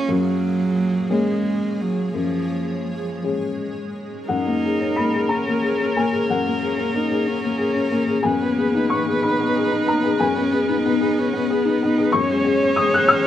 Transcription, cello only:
0.00 0.11 C#4 medium
0.09 1.13 F#3 medium
1.11 1.83 G#3 medium
1.81 2.16 F#3 medium
2.17 3.21 F3 medium
4.28 5.31 D#4 medium
5.30 6.29 C#4 soft
6.31 6.66 A#3 soft
6.64 6.97 C#4 soft
6.95 7.29 D#4 medium
7.27 8.25 C#4 medium
8.26 9.24 B3 medium
9.23 10.20 D#4 medium
10.21 10.55 C#4 medium
10.53 10.85 B3 medium
10.87 11.20 D#4 medium
11.19 11.53 C#4 medium
11.52 11.85 B3 medium
11.84 12.15 D#4 medium
12.17 13.26 C#4 medium

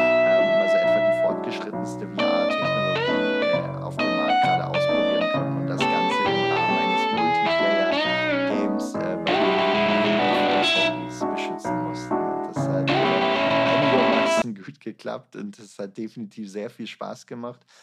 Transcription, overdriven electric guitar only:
0.00 1.25 E5 medium
2.20 2.50 D5 medium
2.51 2.64 D#5 medium
2.65 2.95 D#5 medium
2.95 3.41 B4 medium
3.42 3.55 D5 medium
4.00 4.29 D#5 medium
4.30 4.44 F#5 medium
4.45 4.53 F#5 medium
4.75 5.21 D5 medium
5.21 5.35 D#5 medium
5.82 6.11 A4 medium
6.11 6.25 B4 medium
6.26 6.56 G4 medium
6.56 7.18 A4 medium
7.18 7.47 G#4 medium
7.46 7.92 E4 medium
7.92 8.34 D#4 medium
8.34 8.48 C#4 medium
9.28 9.42 E4 medium
9.28 9.42 G4 medium
9.44 9.56 E4 medium
9.44 9.57 G4 medium
9.57 9.71 E4 medium
9.57 9.72 G4 medium
9.73 9.86 G#3 medium
9.73 9.87 E4 medium
9.88 10.01 G#3 medium
9.88 10.02 E4 medium
10.04 10.17 G#3 medium
10.04 10.19 E4 medium
10.19 10.32 B3 medium
10.19 10.32 D4 medium
10.35 10.47 B3 medium
10.35 10.48 D4 medium
10.48 10.61 B3 medium
10.48 10.62 D4 medium
10.62 10.86 E4 loud
12.89 13.03 E4 medium
12.89 13.03 G4 medium
13.04 13.17 E4 medium
13.04 13.18 G4 medium
13.21 13.33 E4 medium
13.21 13.34 G4 medium
13.35 13.48 C#4 medium
13.35 13.48 E4 medium
13.50 13.63 C#4 medium
13.50 13.64 E4 medium
13.65 13.78 C#4 medium
13.65 13.79 E4 medium
13.82 13.94 C#4 medium
13.82 13.95 E4 medium
13.98 14.09 C#4 medium
13.98 14.10 E4 medium
14.12 14.24 C#4 medium
14.12 14.25 E4 medium
14.26 14.42 E4 loud

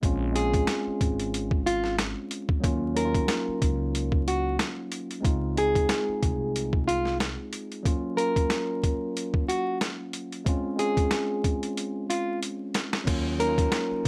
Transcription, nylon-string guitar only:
0.35 1.62 G#4 medium
1.66 1.96 F4 medium
2.97 4.23 A#4 medium
4.28 4.57 F#4 medium
5.58 6.84 G#4 medium
6.88 7.17 F4 medium
8.17 9.44 A#4 medium
9.48 9.78 F#4 medium
10.79 12.05 G#4 medium
12.10 12.39 F4 medium
13.40 14.07 A#4 medium

